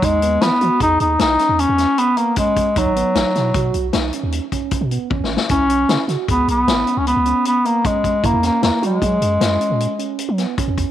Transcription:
<<
  \new Staff \with { instrumentName = "Tine electric piano" } { \time 7/4 \key cis \dorian \tempo 4 = 154 dis'8 b8 e'8 fis'8 gis'4 e'8 cis'4 cis'4 b8 cis'4 | dis'8 b8 dis'8 e'8 fis'4 dis'8 cis'4 cis'4 b8 cis'4 | e'8 cis'8 e'8 fis'8 gis'4 e'8 cis'4 cis'4 b8 cis'4 | e'8 cis'8 e'8 fis'8 gis'4 e'8 cis'4 cis'4 b8 cis'4 | }
  \new Staff \with { instrumentName = "Bass clarinet" } { \time 7/4 \key cis \dorian gis4 b4 dis'8 dis'8 dis'4 cis'4 b8 ais8 gis4 | fis2. r1 | cis'4. r8 b8 b4~ b16 cis'16 b4 b8 ais8 gis4 | ais8 ais8 ais8 gis1 r4. | }
  \new Staff \with { instrumentName = "Sub bass" } { \clef bass \time 7/4 \key cis \dorian e,16 dis,8. e16 r16 e16 r16 e,8 dis,8 b,,8 r16 e,8 e,8 r2 r16 | b,,16 gis,,8 r16 gis,,16 r16 b,8 b,8 b,,8 b,,8 r16 dis,8 r4 b,8 r8 gis,,8 r16 | cis,16 b,,8. cis16 r16 cis16 r16 cis,8 b,,8 gis,,8 r16 cis,8 cis,8 r2 r16 | fis,16 e,8 r16 e,16 r16 fis8 fis8 fis,8 fis,8 r16 ais,8 r4 fis8 r8 e,8 r16 | }
  \new DrumStaff \with { instrumentName = "Drums" } \drummode { \time 7/4 <hh bd>8 hh8 <hh sn>8 hh8 <hh bd>8 hh8 <hh sn>8 <hh sn>8 hh8 <hh sn>8 hh8 hh8 <hh bd>8 <hh bd>8 | <hh bd>8 hh8 <hh sn>8 <hh sn>8 <hh bd>8 hh8 <hh sn>8 hh8 hh8 <hh bd>8 <hh bd>8 hh8 \tuplet 3/2 { <bd tommh>8 sn8 sn8 } | <hh bd>8 hh8 <hh sn>8 <hh sn>8 <hh bd>8 hh8 <hh sn>8 hh8 hh8 hh8 hh8 hh8 <hh bd>8 <hh bd>8 | <hh bd>8 <hh sn>8 <hh sn>8 hh8 <hh bd>8 hh8 <hh sn>8 hh8 hh8 hh8 hh8 <hh sn>8 <hh bd>8 <hh bd>8 | }
>>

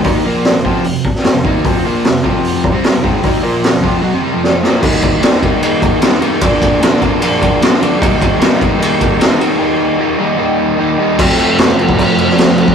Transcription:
<<
  \new Staff \with { instrumentName = "Overdriven electric guitar" } { \clef bass \time 4/4 \key f \mixolydian \tempo 4 = 151 <ees bes ees'>8 <bes, f bes>8. <f, c>16 <f, c f>8 <f, c>8 r8. <f, c>16 <ees bes ees'>8 | <f, c f>8 <bes, f bes>8 <f, c>8 <f, c f>4~ <f, c f>16 <c g c'>8 <f, c>16 <aes, ees aes>8 | <ees bes ees'>8 <bes, f bes>8. <f, c>16 <f, c f>8 <b, ges>16 <f, c>16 <c g>16 <f, c f>8. <bes, f bes>8 | <ees g bes ees'>4 <ees g bes ees'>8 <ees g bes ees'>8 <ees g bes ees'>4 <ees g bes ees'>8 <ees g bes ees'>8 |
<bes, d f bes d'>4 <bes, d f bes d'>8 <bes, d f bes d'>8 <bes, d f bes d'>4 <bes, d f bes d'>8 <bes, d f bes d'>8 | <ees g bes ees'>4 <ees g bes ees'>8 <ees g bes ees'>8 <ees g bes ees'>4 <ees g bes ees'>8 <ees g bes ees'>8 | <ees g bes ees'>4 <ees g bes ees'>8 <ees g bes ees'>8 <ees g bes ees'>4 <ees g bes ees'>8 <ees g bes ees'>8 | <f, c f a c'>1 | }
  \new DrumStaff \with { instrumentName = "Drums" } \drummode { \time 4/4 <hho bd>4 <hho sn>8 bd8 hho8 bd16 sn16 <hho sn>8 bd8 | <hho bd>4 <hho sn>8 bd8 hho8 bd8 <hho sn>8 bd8 | <hho bd>4 <hho sn>8 bd8 r4 sn8 sn8 | <cymc bd>8 <bd cymr>8 <cymr sn>8 <bd cymr>8 cymr8 <bd cymr>8 <cymr sn>8 cymr8 |
<bd cymr>8 <bd cymr>8 <cymr sn>8 <bd cymr>8 cymr8 <bd cymr>8 <cymr sn>8 cymr8 | <bd cymr>8 <bd cymr>8 <cymr sn>8 <bd cymr>8 cymr8 <bd cymr>8 <cymr sn>8 cymr8 | r4 r4 r4 r4 | <cymc bd>8 cymc8 <cymc sn>8 cymc16 bd16 <cymc bd>8 cymc16 sn16 <cymc sn>16 sn16 cymc16 bd16 | }
>>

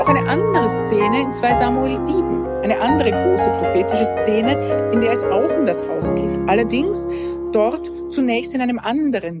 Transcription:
<<
  \new Staff \with { instrumentName = "Flute" } { \time 6/8 \key des \major \tempo 4. = 39 bes'4 r8 aes'8 f'8 c''8 | bes'4. aes'4. | f'2~ f'16 r8. | }
  \new Staff \with { instrumentName = "Grand piano" } { \time 6/8 \key des \major << { <bes'' des'''>8 <ges'' bes''>8 <aes'' c'''>8 <f'' aes''>4. | <ges'' bes''>16 <ees'' ges''>16 <f'' aes''>16 <des'' f''>16 <ees'' ges''>16 <ces'' ees''>16 <des'' f''>16 <ces'' ees''>16 <aes' ces''>16 <bes' des''>16 <ces'' ees''>8 | <aes' des''>2~ <aes' des''>8 r8 | } \\ { bes,,16 ees'16 c'16 aes'16 ges'16 aes'16 des,16 ees'16 c'16 aes'16 ges'16 aes'16 | ges,16 des'16 bes16 aes'16 ges'16 aes'16 aes,16 des'16 bes16 ees'16 des'16 ees'16 | <des, f aes des' ees'>2. | } >> }
>>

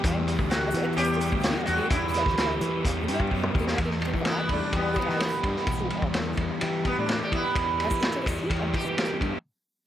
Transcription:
<<
  \new Staff \with { instrumentName = "Sitar" } { \time 4/4 \key e \minor \tempo 4 = 127 r4 fis'4 g'4. fis'8 | e'2. r4 | r4 <b e'>8 <a d'>8 <g b>8 b4.~ | b8 r2 b16 d'8 g'16 <b e'>8~ |
<b e'>4. r4 g'4. | }
  \new Staff \with { instrumentName = "Distorted electric guitar" } { \clef bass \time 4/4 \key e \minor <e, g b g'>8 g8 g'8 b8 g8 g'8 b8 g'8 | e,8 g8 g'8 b8 g8 g'8 b8 g'8 | e,8 g8 e8 g8 g'8 b8 g8 g'8 | e,8 g8 e8 g8 g'8 b8 g8 g'8 |
e,8 g8 e8 g8 g'8 b8 g8 g'8 | }
  \new Staff \with { instrumentName = "Fingered electric bass" } { \clef bass \time 4/4 \key e \minor e,8. d,8. e8 e,8. d,8 r16 e,16 r16 | e,8. d,8. e8 e,8 g,8 fis,8 e,8 | e,8. e8. e,16 r16 e,8 r16 e8 r16 g,16 r16 | b,,8 r16 e,8. e,16 r16 e8 r16 a,8 r16 e16 r16 |
e,8. e8. e,16 r16 e,8 r16 e8 r16 g,16 r16 | }
  \new DrumStaff \with { instrumentName = "Drums" } \drummode { \time 4/4 <hh bd>8 hh16 bd16 <hh sn>8 hh8 hh8 hh16 bd16 <hh sn>8 hh8 | <hh bd>8 <hh sn>16 <bd sn>16 <hh sn>8 hh8 <hh bd>8 hh16 bd16 bd16 toml16 bd16 sn16 | <bd cymr>16 sn16 cymr16 bd16 <cymr sn>8 <bd cymr>8 <bd cymr>8 <bd cymr>16 sn16 <cymr sn>8 <bd cymr>16 sn16 | <bd cymr>8 cymr16 bd16 <cymr sn>8 <bd cymr>8 cymr8 <bd cymr>8 <cymr sn>8 <bd cymr>8 |
<bd cymr>8 cymr16 bd16 <cymr sn>8 <bd cymr>8 <bd cymr>8 <bd cymr>8 <cymr sn>8 <bd cymr>8 | }
>>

